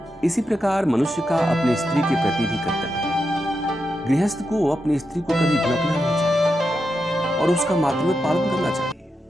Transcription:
0.99 dizi E5
1.05 pipa D4, dizi D5, erhu D5
1.38 guzheng E3, pipa E4, dizi E5, erhu E5
1.87 pipa E4, dizi E5
1.96 erhu A5
2.03 pipa G4, erhu G5, dizi G5
2.68 guzheng G3, pipa G4, erhu G5, dizi G5
3.03 guzheng D4
3.36 guzheng G4
3.63 pipa A4
3.68 pipa G4, guzheng A4
5.28 guzheng E3, pipa E4, dizi E5
5.33 erhu E5
5.65 erhu C5
5.93 pipa D4, dizi D5, erhu D5
6.45 pipa D4
6.60 pipa C4, erhu C5, dizi C5
7.24 pipa C4
7.58 pipa D4, erhu D5
7.89 guzheng C3, pipa C4, erhu C5
7.94 dizi C5
8.00 dizi D5
8.06 dizi C5
8.24 guzheng G3
8.57 guzheng C4

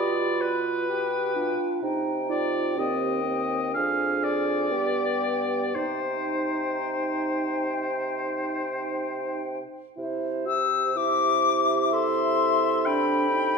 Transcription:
Already playing: bassoon B2, clarinet F4, french horn G4, oboe D5, flute B5
0.41 oboe B4
0.89 clarinet G4, french horn G4, flute G5
1.35 clarinet D4, french horn F4
1.82 bassoon C3, clarinet D#4, french horn D#4, flute G5
2.30 clarinet F4, oboe D5
2.77 bassoon D#2, french horn C4, clarinet G4, oboe D#5, flute G5
3.25 french horn C4
3.73 bassoon F2, french horn D4, clarinet G#4, oboe F5, flute G#5
4.23 oboe D5
4.70 bassoon G2, french horn B3, clarinet G4, flute G5
5.74 bassoon C3, clarinet D#4, french horn D#4, oboe C5, flute G5
9.97 bassoon C3, french horn E4, clarinet C5
10.47 french horn G4, flute E6
10.96 french horn E4, clarinet G4, flute D6
11.93 clarinet A4, oboe E5, flute C6
12.86 french horn D4, oboe G5, flute B5
13.31 french horn D#4

